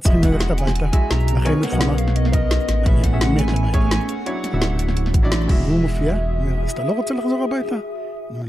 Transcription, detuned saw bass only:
X:1
M:4/4
L:1/16
Q:1/4=171
K:E
V:1 name="Detuned saw bass" clef=bass
E,,,8- E,,,2 z2 B,,,4- | B,,, z2 B,,,8- B,,,2 z A,,,2- | A,,,3 A,,,8- A,,,2 z3 | z3 =D,,,6- D,,, A,,,4 E,,,2- |
E,,,12 z4 | z16 |]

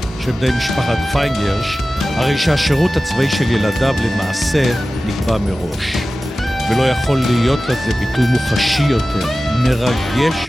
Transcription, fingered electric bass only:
X:1
M:4/4
L:1/8
Q:"Swing" 1/4=92
K:Em
V:1 name="Fingered electric bass" clef=bass
A,,, C,, E,, C,, G,,, C,, D,, A,,, | E,, G,, F,, E,, G,, E,, C,, A,,, | E,,, G,,, B,,, G,,, D,, G,,, A,,, E,,, | B,,, D,, C,, B,,, D,, B,,, G,,, E,,, |]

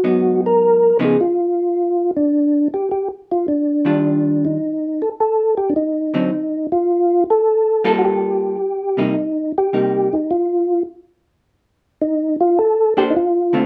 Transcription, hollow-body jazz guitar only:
X:1
M:4/4
L:1/8
Q:"Swing" 1/4=105
K:Bb
V:1 name="Hollow-body jazz guitar"
[_A,,_G,_CE]3 [^C,F,_CE] z4 | z4 z [E,G,DF]3 | z4 z [D,^F,CE] z2 | z3 [G,B,FA]3 z [C,G,B,E] |
z2 [C,G,B,E] z4 z | z4 z [B,DAc] z [D,A,CF] |]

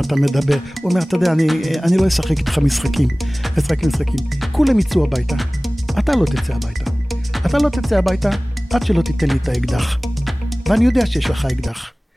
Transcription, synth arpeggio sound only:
X:1
M:4/4
L:1/16
Q:"Swing 16ths" 1/4=123
K:Ab
V:1 name="Synth arpeggio sound"
z2 B, z B, z2 B, z B, B, z B, z F, z | B, z B, z2 B, z B, z2 B, z B, z2 B, | z B, z2 B, z B, z2 B, z B, z2 B, z | B, z2 B, z B, z2 B, z B, z2 B, z B, |
z2 B, z B, z2 B, z B, B, z B, z2 D | B, z B, z2 B, z B, z2 B, z B, z2 B, |]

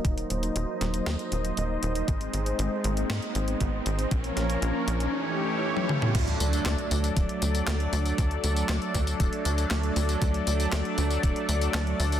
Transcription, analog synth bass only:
X:1
M:4/4
L:1/8
Q:1/4=118
K:Ebdor
V:1 name="Analog synth bass" clef=bass
E,,, E,,, E,,, E,,, E,, E,,, E,,, E,,, | A,,, A,,, A,,, A,,, A,, A,,, A,,, A,,, | B,,, B,,, B,,, B,,, z4 | [K:D] D,, D,, D,, D,, D,,, D,, D,, D,, |
D,, D,, D,, D,, D,,, D,, D,, D,, | D,, D,, D,, D,, D,,, D,, D,, D,, |]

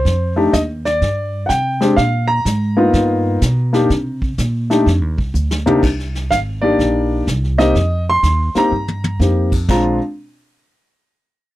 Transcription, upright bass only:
X:1
M:4/4
L:1/8
Q:"Swing" 1/4=124
K:Fdor
V:1 name="Upright bass" clef=bass
F,,2 E,,2 G,,2 C,2 | B,,2 A,,2 G,,2 =B,,2 | C,2 B,,2 (3F,, E,, C,, D,,2 | C,,2 A,,,2 B,,,2 C,,2 |
F,,2 E,, z G,,2 F,,2 | B,,, z6 z |]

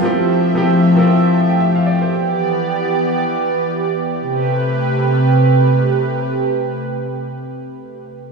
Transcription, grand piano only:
X:1
M:4/4
L:1/16
Q:"Swing 16ths" 1/4=115
K:Am
V:1 name="Grand piano"
[F,A,CEG]3 z [F,A,CEG]2 z [F,A,CEA]2 z a g e f d c- | c z12 z3 | z16 | z16 |]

